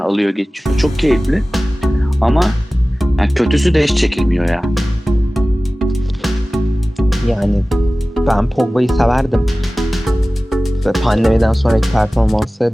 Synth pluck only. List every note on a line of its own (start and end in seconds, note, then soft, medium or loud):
0.66 1.07 A3 medium
0.66 1.07 C#4 medium
0.66 1.07 F#4 loud
1.10 1.26 A3 medium
1.10 1.26 C#4 medium
1.10 1.26 F#4 medium
1.53 1.71 A3 medium
1.53 1.71 C#4 medium
1.53 1.71 F#4 medium
1.83 2.00 A3 loud
1.83 2.00 C#4 medium
1.83 2.00 F#4 loud
2.28 2.44 A3 medium
2.28 2.44 C#4 medium
2.28 2.44 F#4 medium
3.01 3.42 G#3 loud
3.01 3.42 C#4 medium
3.01 3.42 F4 loud
3.46 3.61 G#3 medium
3.46 3.61 C#4 medium
3.46 3.61 F4 medium
3.89 4.06 G#3 medium
3.89 4.06 C#4 medium
3.89 4.06 F4 medium
4.18 4.36 G#3 loud
4.18 4.36 C#4 medium
4.18 4.36 F4 loud
4.63 4.79 G#3 medium
4.63 4.79 C#4 medium
4.63 4.79 F4 medium
5.07 5.24 G#3 medium
5.07 5.24 C#4 medium
5.07 5.24 F4 medium
5.36 5.77 A3 loud
5.36 5.77 C#4 medium
5.36 5.78 F#4 loud
5.81 5.97 A3 medium
5.81 5.97 C#4 medium
5.81 5.97 F#4 medium
6.24 6.41 A3 medium
6.24 6.41 C#4 medium
6.24 6.42 F#4 medium
6.53 6.71 A3 loud
6.53 6.71 C#4 medium
6.53 6.71 F#4 loud
6.98 7.14 A3 medium
6.98 7.14 C#4 medium
6.98 7.14 F#4 medium
7.71 8.13 B3 medium
7.71 8.13 E4 medium
7.71 8.13 G#4 loud
8.16 8.32 B3 medium
8.16 8.32 E4 medium
8.16 8.32 G#4 medium
8.59 8.77 B3 medium
8.59 8.77 E4 medium
8.59 8.77 G#4 medium
8.89 9.06 B3 loud
8.89 9.06 E4 medium
8.89 9.06 G#4 loud
9.34 9.50 B3 medium
9.34 9.50 E4 medium
9.34 9.50 G#4 medium
9.77 9.94 B3 medium
9.77 9.94 E4 medium
9.77 9.95 G#4 medium
10.07 10.48 C#4 medium
10.07 10.48 F#4 medium
10.07 10.48 A4 loud
10.52 10.67 C#4 medium
10.52 10.67 F#4 medium
10.52 10.67 A4 medium
10.95 11.12 C#4 medium
10.95 11.12 F#4 medium
10.95 11.12 A4 medium
11.24 11.41 C#4 loud
11.24 11.42 F#4 medium
11.24 11.42 A4 loud
11.69 11.85 C#4 medium
11.69 11.85 F#4 medium
11.69 11.85 A4 medium
12.42 12.45 C#4 loud
12.42 12.45 F4 medium